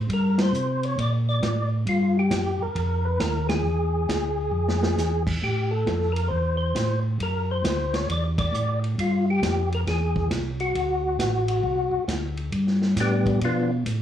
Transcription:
0.09 G2, kick, ride
0.13 A#4
0.38 C5, snare, ride
0.52 C3, hi-hat pedal
0.83 C#5, ride
0.97 A#2 D5, kick, ride
1.29 D5
1.42 A2, kick, snare, hi-hat pedal, ride
1.87 G2 F4, kick, ride
2.19 G4
2.31 F#2, kick, snare, hi-hat pedal, ride
2.60 F#2 A#4
2.75 F2, kick, ride
3.05 B4
3.20 D#2 A#4, kick, snare, hi-hat pedal, ride
3.49 G#4, snare, ride
3.63 E2
4.09 D2, kick, snare, hi-hat pedal, ride
4.51 F2
4.68 snare
4.83 snare
4.96 E2, snare, hi-hat pedal
5.27 kick, crash
5.42 A2 G4, kick
5.71 A4
5.86 F2, kick, snare, hi-hat pedal, ride
6.12 A#4, ride
6.28 E2 C5, kick
6.57 C5
6.75 A2, kick, snare, hi-hat pedal, ride
7.19 F#2 A#4, kick, ride
7.51 C5
7.64 D2, kick, snare, hi-hat pedal, ride
7.94 C#5, snare, ride
8.09 E2 D5, kick, ride
8.38 D5, kick, ride
8.52 A2, hi-hat pedal
8.84 ride
8.98 G2 F4, kick, ride
9.30 G4
9.42 F2, kick, snare, hi-hat pedal, ride
9.72 A#4, ride
9.87 E2 G#4, kick, snare, ride
10.16 kick
10.31 C2, kick, snare, hi-hat pedal, ride
10.60 F#4, ride
10.75 D2, kick, ride
11.19 A1, kick, snare, hi-hat pedal, ride
11.48 ride
11.64 C2, kick
11.92 C2
12.08 D2, kick, snare, hi-hat pedal, ride
12.37 ride
12.52 G2, kick, ride
12.67 snare
12.82 snare
12.96 A2 B3 D4 G4, kick, snare, hi-hat pedal, ride
13.01 G3
13.26 kick, ride
13.41 B2 F3 B3 D4 F4, kick, ride
13.85 A2, kick, hi-hat pedal, ride

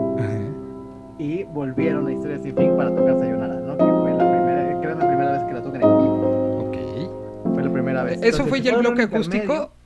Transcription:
Already playing: C3 G3 E4 E5
1.77 C3 G3 E4
2.57 F3 G#3 C4 C5
2.97 C4 C5
3.79 F3 G#3 C4 D#4 D#5
4.20 F4 F5
5.01 F4 F5
5.82 G#2 F#3 C4 D#4 D#5
6.22 C4 C5
7.45 F3 A3 C4

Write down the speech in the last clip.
Ajá. y volvieron a Historia sin fin para tocar Sayonara, ¿no? Que fue la primera, creo que es la primera vez que la tocan en vivo. Ok. Fue la primera vez. ¿Eso Entonces, fue ya el bloque acústico?